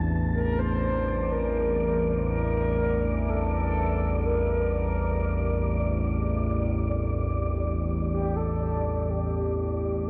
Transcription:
0.00 10.09 A1 medium
0.00 10.09 E2 medium
0.00 10.09 A2 medium
0.00 10.09 C4 medium
0.00 10.09 D4 medium
0.00 2.23 E4 medium
0.00 0.36 A5 medium
0.00 1.87 A5 medium
0.33 0.60 A#4 loud
0.33 10.09 D5 medium
0.59 1.34 C5 loud
0.77 10.09 G3 medium
1.32 2.30 A#4 medium
2.30 3.31 A#4 loud
3.29 3.52 A4 medium
3.52 4.26 A4 medium
3.83 10.09 G4 medium
4.25 6.18 A#4 medium
8.12 8.38 G4 medium
8.36 9.11 A4 medium
9.10 10.09 G4 loud

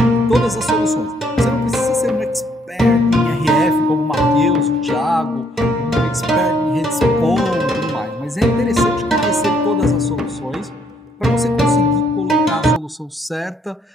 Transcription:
0.00 0.35 A#3 medium
0.17 darbuka ka soft
0.33 0.59 F4 medium
0.33 frame drum medium
0.33 darbuka dum medium
0.51 darbuka ka soft
0.61 0.68 F4 medium
0.68 1.21 D#4 medium
0.68 darbuka ka soft
1.05 darbuka ka soft
1.21 1.40 D4 medium
1.38 1.73 A#3 medium
1.38 frame drum medium
1.38 darbuka dum medium
1.57 darbuka ka soft
1.73 2.40 C4 medium
1.73 darbuka tek medium
1.73 frame drum medium
1.92 darbuka ka soft
2.08 darbuka tek medium
2.08 frame drum medium
2.45 darbuka ka soft
2.63 darbuka ka soft
2.79 3.16 A#3 medium
2.79 frame drum medium
2.79 darbuka dum medium
2.98 darbuka ka soft
3.12 3.47 F4 medium
3.12 frame drum medium
3.12 darbuka dum medium
3.47 4.13 D#4 medium
3.47 darbuka ka soft
3.85 darbuka ka soft
4.14 4.17 C4 medium
4.14 4.92 D4 medium
4.20 frame drum medium
4.20 darbuka dum medium
4.37 darbuka ka soft
4.55 darbuka tek medium
4.55 frame drum medium
4.73 darbuka ka soft
4.88 5.39 A#3 medium
4.88 darbuka tek medium
4.88 frame drum medium
5.26 darbuka ka soft
5.43 darbuka ka soft
5.57 5.96 A#3 medium
5.57 frame drum medium
5.62 darbuka dum medium
5.79 darbuka ka soft
5.92 6.21 F4 medium
5.92 frame drum medium
5.97 darbuka dum medium
6.14 darbuka ka soft
6.23 6.28 F4 medium
6.29 6.84 D#4 medium
6.29 darbuka ka soft
6.67 darbuka ka soft
6.84 7.03 D4 medium
7.01 7.34 A#3 medium
7.01 darbuka dum medium
7.01 frame drum medium
7.20 darbuka ka soft
7.36 7.44 C4 medium
7.36 darbuka tek medium
7.36 frame drum medium
7.46 7.51 C4 medium
7.53 7.59 C4 medium
7.53 darbuka ka soft
7.60 7.67 C4 medium
7.69 7.74 C4 medium
7.69 darbuka tek medium
7.69 frame drum medium
7.75 7.81 C4 medium
7.82 7.87 C4 medium
7.89 7.97 C4 medium
8.07 darbuka ka soft
8.25 darbuka ka soft
8.41 8.79 A#3 medium
8.41 frame drum medium
8.41 darbuka dum medium
8.61 darbuka ka soft
8.76 9.10 F4 loud
8.76 frame drum medium
8.76 darbuka dum medium
8.96 darbuka ka soft
9.11 9.17 D#4 medium
9.11 darbuka ka soft
9.18 9.22 D4 medium
9.23 9.44 D#4 medium
9.44 10.48 D4 medium
9.50 darbuka ka soft
9.83 frame drum medium
9.83 darbuka dum medium
10.02 darbuka ka soft
10.18 darbuka tek medium
10.18 frame drum medium
10.37 darbuka ka soft
10.53 darbuka tek medium
10.53 frame drum medium
10.90 darbuka ka soft
11.07 darbuka ka soft
11.23 11.61 A#3 medium
11.23 frame drum medium
11.23 darbuka dum medium
11.43 darbuka ka soft
11.58 12.29 D4 medium
11.58 frame drum medium
11.58 darbuka dum medium
11.78 darbuka ka soft
11.95 darbuka ka soft
12.30 12.47 D#4 medium
12.47 12.63 F4 medium
12.64 12.76 D#4 medium
12.64 frame drum medium
12.64 darbuka dum medium

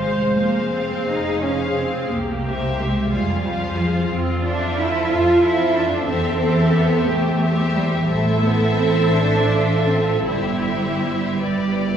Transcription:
0.00 0.96 F1 medium
0.00 0.37 G#3 medium
0.00 0.37 G#4 soft
0.00 1.08 C5 medium
0.00 0.37 C5 soft
0.00 0.36 F5 soft
0.37 0.73 A#3 medium
0.37 1.41 G#4 soft
0.37 1.41 C5 soft
0.37 1.41 F5 soft
0.73 1.07 C4 medium
1.08 1.99 F1 medium
1.08 1.43 D#4 medium
1.08 2.09 G#4 soft
1.42 1.77 C#4 medium
1.42 2.10 G#4 soft
1.42 2.10 C5 soft
1.42 2.10 F5 soft
1.76 2.11 C4 medium
2.11 2.99 C2 medium
2.11 2.77 A#3 medium
2.11 3.11 G4 medium
2.44 3.09 G4 soft
2.44 3.09 C5 soft
2.44 3.10 E5 soft
2.77 3.11 G#3 medium
3.10 3.98 F2 medium
3.10 3.77 G3 medium
3.10 6.08 F4 medium
3.10 3.42 G#4 soft
3.10 3.43 C5 soft
3.10 3.42 F5 soft
3.43 4.09 G#4 soft
3.43 4.09 C5 medium
3.43 4.09 F5 soft
3.76 4.10 F3 medium
4.10 4.99 F2 medium
4.10 4.43 C4 medium
4.44 4.77 D4 medium
4.44 5.41 A4 medium
4.44 5.41 C5 medium
4.44 5.41 E5 soft
4.78 5.11 E4 medium
5.10 5.97 F2 medium
5.10 5.43 F4 medium
5.42 5.75 E4 medium
5.42 6.08 A4 medium
5.42 6.07 C5 soft
5.42 6.05 E5 soft
5.75 6.08 D4 medium
6.06 6.96 E2 medium
6.06 6.73 C4 medium
6.06 6.41 G4 soft
6.06 7.06 A4 medium
6.06 6.41 C5 medium
6.06 6.39 E5 medium
6.40 7.40 G4 medium
6.40 7.40 C5 medium
6.40 7.39 E5 soft
6.74 7.08 B3 medium
7.07 7.97 E2 medium
7.07 7.75 A3 medium
7.07 8.08 G4 medium
7.41 8.08 G4 medium
7.41 8.07 C5 medium
7.41 8.06 E5 medium
7.75 8.09 G3 medium
8.07 10.22 A1 medium
8.07 8.42 A3 medium
8.07 9.47 E4 medium
8.07 10.22 A4 medium
8.07 10.22 C5 medium
8.07 10.22 E5 medium
8.42 8.77 B3 medium
8.77 9.14 C4 medium
9.14 9.88 D4 medium
9.51 10.25 F4 medium
9.88 10.27 C4 medium
10.26 11.40 G1 medium
10.26 11.97 G3 medium
10.26 11.97 E4 medium
10.26 11.38 G4 medium
10.26 11.38 C5 medium
10.26 11.39 E5 medium
11.40 11.97 G1 medium
11.40 11.97 G4 medium
11.40 11.97 B4 medium
11.40 11.97 D5 soft

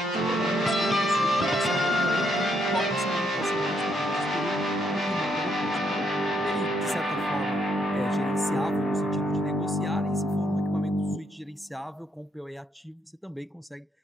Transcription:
0.00 1.15 F3 medium
0.15 1.40 A3 medium
0.40 0.91 G3 medium
0.66 1.91 G4 medium
0.66 0.91 E5 loud
0.91 1.39 G3 medium
0.91 1.41 D5 loud
1.15 2.40 C5 medium
1.40 2.15 G3 medium
1.40 1.44 E5 loud
1.48 1.53 F5 medium
1.53 1.65 E5 medium
1.65 2.90 F3 medium
1.65 2.87 F5 loud
1.91 3.16 A3 medium
2.16 2.65 G3 medium
2.40 3.41 G4 medium
2.66 3.15 G3 medium
2.91 3.41 C5 medium
3.16 3.40 G3 medium
3.40 3.90 G2 medium
3.40 3.90 D3 medium
3.40 3.69 G3 medium
3.40 3.68 B3 medium
3.40 3.67 D4 loud
3.40 3.66 G4 loud
3.66 3.91 G3 medium
3.66 3.92 B3 medium
3.66 3.92 D4 medium
3.66 3.93 G4 medium
3.90 5.20 G2 medium
3.90 4.42 D3 medium
3.90 4.20 G3 medium
3.90 4.19 B3 medium
3.90 4.18 D4 medium
3.90 4.17 G4 medium
4.17 4.94 G3 medium
4.17 4.96 B3 medium
4.17 4.96 D4 medium
4.17 4.98 G4 medium
4.94 5.21 G3 medium
4.94 5.22 B3 medium
4.94 5.22 D4 medium
4.94 5.22 G4 medium
5.20 5.72 G2 medium
5.20 5.73 D3 medium
5.20 5.49 G3 medium
5.20 5.48 B3 medium
5.20 5.47 D4 loud
5.20 5.46 G4 medium
5.47 5.74 G3 medium
5.47 5.75 B3 medium
5.47 5.75 D4 medium
5.47 5.76 G4 medium
5.74 6.30 G2 medium
5.74 6.30 D3 medium
5.74 6.03 G3 medium
5.74 6.02 B3 medium
5.74 6.01 D4 medium
5.74 6.00 G4 medium
6.01 6.87 G3 medium
6.01 6.88 B3 medium
6.01 6.89 D4 medium
6.01 6.90 G4 medium
6.88 7.16 G3 medium
6.88 7.17 B3 medium
6.88 7.17 D4 medium
6.88 7.17 G4 medium
7.16 11.12 G2 medium
7.16 11.13 D3 medium
7.16 11.14 G3 medium
7.16 11.14 B3 medium
7.16 11.15 D4 medium
7.16 11.16 G4 medium

